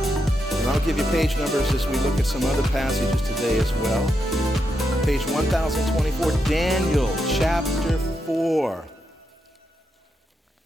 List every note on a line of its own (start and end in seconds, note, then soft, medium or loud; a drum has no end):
0.00 0.36 G1 loud
0.00 0.23 E3 medium
0.00 0.23 G3 medium
0.00 0.16 G3 medium
0.00 0.23 D4 medium
0.00 4.04 E4 medium
0.00 0.16 F#4 medium
0.00 0.23 G4 loud
0.00 7.90 E5 medium
0.00 0.16 F#5 loud
0.00 0.23 G5 medium
0.00 0.18 A5 loud
0.00 7.90 F#6 medium
0.00 open hi-hat loud
0.04 shaker loud
0.16 cowbell medium
0.16 high conga medium
0.16 shaker soft
0.27 7.85 G3 medium
0.27 4.05 D4 medium
0.27 4.05 B4 loud
0.27 0.36 D5 loud
0.27 0.90 D5 loud
0.27 0.90 D6 loud
0.27 kick loud
0.27 ride medium
0.27 high woodblock soft
0.27 shaker soft
0.40 0.48 G4 medium
0.40 shaker soft
0.51 0.83 G1 loud
0.51 0.64 G3 medium
0.51 0.64 F#4 medium
0.51 0.60 G4 medium
0.51 0.64 B4 loud
0.51 open hi-hat loud
0.51 high conga medium
0.51 shaker loud
0.64 0.72 D5 medium
0.64 shaker soft
0.75 0.84 G4 medium
0.75 kick loud
0.75 clap loud
0.75 ride medium
0.75 shaker medium
0.87 1.19 G1 medium
0.87 0.95 G4 medium
0.87 high conga medium
0.87 shaker soft
0.99 1.19 G3 medium
0.99 1.19 F#4 medium
0.99 1.19 B4 medium
0.99 1.07 D5 medium
0.99 1.48 E5 loud
0.99 1.48 E6 loud
0.99 clap soft
0.99 open hi-hat medium
0.99 high woodblock medium
0.99 shaker medium
1.11 1.19 G4 medium
1.11 shaker soft
1.23 1.32 G1 medium
1.23 1.31 G4 medium
1.23 kick loud
1.23 ride medium
1.23 high conga medium
1.23 shaker medium
1.35 1.43 B4 medium
1.35 shaker soft
1.46 1.91 G3 medium
1.46 1.91 F#4 medium
1.46 1.55 G4 medium
1.46 2.09 D5 loud
1.46 1.91 D5 loud
1.46 2.09 D6 loud
1.46 open hi-hat loud
1.46 shaker medium
1.59 1.90 G1 medium
1.59 2.09 A4 medium
1.59 high conga medium
1.59 high woodblock soft
1.59 shaker soft
1.70 kick loud
1.70 clap loud
1.70 ride medium
1.70 cowbell medium
1.70 shaker medium
1.83 shaker soft
1.94 2.26 G1 medium
1.94 2.07 G3 medium
1.94 2.07 F#4 medium
1.94 2.07 E5 medium
1.94 open hi-hat loud
1.94 cowbell medium
1.94 shaker loud
2.06 cowbell medium
2.06 high conga medium
2.06 shaker soft
2.18 2.26 B4 loud
2.18 kick loud
2.18 ride medium
2.18 shaker medium
2.30 2.38 D4 medium
2.30 high woodblock medium
2.30 shaker soft
2.41 2.74 G1 loud
2.41 2.55 G3 medium
2.41 2.50 D4 medium
2.41 2.55 F#4 medium
2.41 2.55 B4 loud
2.41 open hi-hat loud
2.41 high conga medium
2.41 shaker medium
2.54 2.62 B4 loud
2.54 cowbell medium
2.54 shaker soft
2.65 2.74 D4 medium
2.65 kick loud
2.65 clap loud
2.65 ride medium
2.65 shaker medium
2.78 3.09 G1 medium
2.78 2.86 D4 medium
2.78 high conga medium
2.78 shaker soft
2.89 3.09 G3 medium
2.89 3.09 F#4 medium
2.89 2.98 B4 loud
2.89 3.09 B4 loud
2.89 3.51 D5 loud
2.89 3.52 D6 loud
2.89 open hi-hat medium
2.89 high woodblock soft
2.89 shaker medium
3.02 3.10 D4 medium
3.02 shaker soft
3.13 3.23 G1 medium
3.13 3.22 D4 medium
3.13 kick loud
3.13 ride medium
3.13 cowbell medium
3.13 high conga medium
3.13 shaker soft
3.25 3.33 G4 medium
3.25 shaker soft
3.36 3.82 G3 medium
3.36 3.46 D4 medium
3.36 3.82 F#4 medium
3.36 3.82 D5 loud
3.36 open hi-hat loud
3.36 shaker medium
3.49 3.81 G1 medium
3.49 3.99 F#4 medium
3.49 high conga medium
3.49 shaker soft
3.61 4.04 B4 medium
3.61 4.04 B5 loud
3.61 kick loud
3.61 clap loud
3.61 ride medium
3.61 high woodblock medium
3.61 shaker soft
3.73 shaker soft
3.84 4.17 C2 medium
3.84 3.97 G3 medium
3.84 3.97 F#4 medium
3.84 3.97 E5 medium
3.84 open hi-hat medium
3.84 shaker loud
3.96 cowbell medium
3.96 high conga medium
3.96 shaker soft
4.08 7.86 C3 medium
4.08 7.86 A3 medium
4.08 7.85 E4 medium
4.08 4.71 A4 loud
4.08 4.17 C5 loud
4.08 4.71 A5 loud
4.08 kick loud
4.08 ride medium
4.08 shaker medium
4.21 4.29 C4 medium
4.21 high woodblock soft
4.21 shaker soft
4.32 4.64 C2 loud
4.32 4.45 A3 medium
4.32 4.41 C4 medium
4.32 4.45 E4 medium
4.32 4.45 C5 loud
4.32 open hi-hat loud
4.32 high conga medium
4.32 shaker medium
4.45 4.53 C5 loud
4.45 shaker soft
4.56 4.65 C4 medium
4.56 kick loud
4.56 clap loud
4.56 ride medium
4.56 shaker medium
4.68 5.00 C2 medium
4.68 4.76 C4 medium
4.68 high conga medium
4.68 shaker soft
4.79 5.00 A3 medium
4.79 5.00 E4 medium
4.79 5.23 B4 medium
4.79 4.88 C5 medium
4.79 5.00 C5 loud
4.79 5.23 B5 medium
4.79 clap soft
4.79 open hi-hat medium
4.79 shaker loud
4.92 5.00 C4 medium
4.92 high woodblock medium
4.92 shaker soft
5.04 5.13 C2 medium
5.04 5.12 C4 medium
5.04 kick loud
5.04 ride medium
5.04 high conga loud
5.04 shaker soft
5.16 5.24 A4 medium
5.16 shaker soft
5.27 5.72 A3 medium
5.27 5.36 C4 medium
5.27 5.72 E4 medium
5.27 5.90 A4 loud
5.27 5.72 D5 loud
5.27 5.90 A5 loud
5.27 open hi-hat loud
5.27 shaker medium
5.40 5.71 C2 medium
5.40 5.90 G4 medium
5.40 high conga medium
5.40 shaker soft
5.51 kick loud
5.51 clap loud
5.51 ride medium
5.51 cowbell medium
5.51 high woodblock soft
5.51 shaker medium
5.64 shaker soft
5.75 6.07 C2 medium
5.75 5.88 A3 medium
5.75 5.88 E4 medium
5.75 5.88 E5 loud
5.75 open hi-hat medium
5.75 cowbell medium
5.75 shaker medium
5.87 cowbell medium
5.87 high conga loud
5.87 shaker soft
5.99 6.07 G4 loud
5.99 kick loud
5.99 ride medium
5.99 shaker medium
6.11 6.19 C4 medium
6.11 shaker soft
6.23 6.55 C2 loud
6.23 6.36 A3 medium
6.23 6.31 C4 medium
6.23 6.36 E4 medium
6.23 6.35 C5 loud
6.23 open hi-hat loud
6.23 high conga loud
6.23 high woodblock medium
6.23 shaker loud
6.35 6.43 G4 loud
6.35 kick medium
6.35 cowbell medium
6.35 shaker soft
6.46 6.55 C4 medium
6.46 kick loud
6.46 clap loud
6.46 ride medium
6.46 shaker soft
6.59 6.90 C2 medium
6.59 6.67 C4 medium
6.59 high conga medium
6.59 shaker soft
6.70 6.90 A3 medium
6.70 6.90 E4 medium
6.70 7.43 G4 loud
6.70 6.79 G4 medium
6.70 6.90 C5 loud
6.70 7.43 G5 loud
6.70 open hi-hat medium
6.70 shaker medium
6.82 6.91 C4 medium
6.82 high woodblock soft
6.82 shaker soft
6.94 7.04 C2 medium
6.94 7.03 C4 medium
6.94 kick loud
6.94 ride medium
6.94 cowbell medium
6.94 high conga loud
6.94 shaker medium
7.06 7.14 A4 medium
7.06 shaker soft
7.18 7.28 A3 loud
7.18 7.26 C4 medium
7.18 7.28 E4 medium
7.18 7.28 C5 loud
7.18 open hi-hat loud
7.18 shaker medium
7.30 7.62 G1 medium
7.30 7.50 A3 medium
7.30 7.50 E4 medium
7.30 7.80 B4 medium
7.30 7.50 D5 medium
7.30 high conga medium
7.30 shaker soft
7.42 7.85 D4 loud
7.42 7.85 D5 loud
7.42 kick loud
7.42 clap loud
7.42 ride medium
7.42 shaker medium
7.54 high woodblock medium
7.54 shaker soft
7.65 7.85 G1 medium
7.65 7.86 A3 medium
7.65 7.86 E4 medium
7.65 7.86 A4 medium
7.65 open hi-hat medium
7.65 shaker loud
7.78 cowbell medium
7.78 high conga loud
7.78 shaker soft
7.89 8.11 E1 loud
7.89 8.07 G3 medium
7.89 8.07 E4 medium
7.89 8.07 F#4 medium
7.89 8.07 B4 medium
7.89 8.07 D5 loud
7.89 8.07 E5 medium
7.89 kick loud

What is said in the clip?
And I'll give you page numbers as we look at some other passages today as well. Page 1024, Daniel chapter 4.